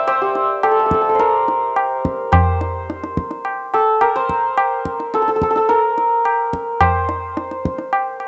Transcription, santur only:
0.00 0.45 A#4 medium
0.00 2.26 D5 medium
0.00 2.25 E5 medium
0.00 1.45 G5 medium
0.07 1.14 C5 medium
0.22 3.35 G4 medium
0.63 0.71 A4 medium
0.71 0.79 A4 medium
0.79 0.86 A4 medium
0.86 0.94 A4 medium
0.94 1.01 A4 medium
1.01 1.09 A4 medium
1.09 1.26 A4 medium
1.15 2.32 C5 medium
1.20 3.80 A#4 medium
2.32 4.15 C5 medium
3.74 4.07 A4 medium
4.01 5.20 A#4 medium
4.16 6.80 C5 medium
5.14 5.21 A4 medium
5.22 5.28 A4 medium
5.29 5.36 A4 medium
5.36 5.43 A4 medium
5.43 5.50 A4 medium
5.51 5.57 A4 medium
5.57 5.75 A4 medium
5.69 8.27 A#4 medium
6.81 8.27 C5 medium

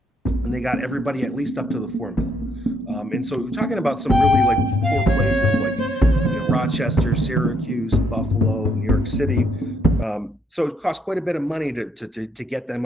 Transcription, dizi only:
4.10 4.54 G5 medium
4.83 5.05 F5 medium
5.07 5.74 C#5 medium
5.78 5.89 C5 medium
5.88 5.97 C#5 medium
5.96 6.03 C5 medium
6.02 6.13 C#5 medium
6.12 6.21 C5 medium
6.20 6.28 C#5 medium
6.26 6.50 C5 medium

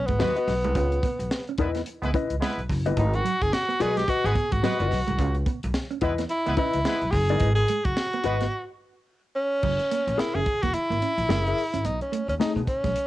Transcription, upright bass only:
0.09 0.18 G#1 medium
0.19 0.33 D#2 loud
0.47 0.64 B1 loud
0.64 0.75 C2 medium
0.75 0.97 C#2 loud
1.19 1.28 B1 medium
1.58 1.81 E2 medium
2.02 2.11 C#2 medium
2.30 2.39 C#2 medium
2.58 2.67 B1 medium
2.70 2.86 F#1 loud
2.86 2.95 G1 medium
2.97 3.19 G#1 loud
3.41 3.51 F#1 medium
3.80 4.03 B1 medium
4.24 4.34 G#1 medium
4.52 4.61 G#1 medium
4.80 4.89 F#1 medium
4.91 5.05 B1 loud
5.08 5.19 C2 loud
5.19 5.41 C#2 loud
5.64 5.73 B1 loud
6.02 6.24 E2 medium
6.47 6.56 C#2 medium
6.74 6.83 C#2 medium
7.02 7.11 B1 medium
7.13 7.30 F#1 loud
7.30 7.39 G1 medium
7.41 7.63 G#1 loud
7.85 7.94 F#1 medium
8.24 8.46 G#1 medium
9.63 9.76 F#1 loud
10.07 10.16 A#1 medium
10.18 muted upright bass stroke soft
10.35 10.44 F#1 medium
10.63 10.72 E1 medium
10.90 10.99 G#1 medium
11.18 11.27 A#1 medium
11.29 11.51 F#1 loud
11.74 11.82 G#1 medium
11.85 11.98 B1 medium
12.28 12.37 D#2 medium
12.39 muted upright bass stroke medium
12.56 12.65 B2 medium
12.84 12.93 B1 medium

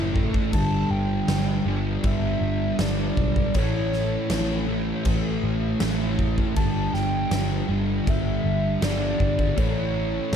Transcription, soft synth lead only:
0.54 0.92 A5 loud
0.90 1.66 G5 loud
2.06 2.82 E5 loud
2.80 3.57 D5 loud
3.56 5.06 C#5 loud
6.56 6.95 A5 loud
6.94 7.69 G5 loud
8.09 8.84 E5 loud
8.83 9.60 D5 loud
9.58 10.36 C#5 loud

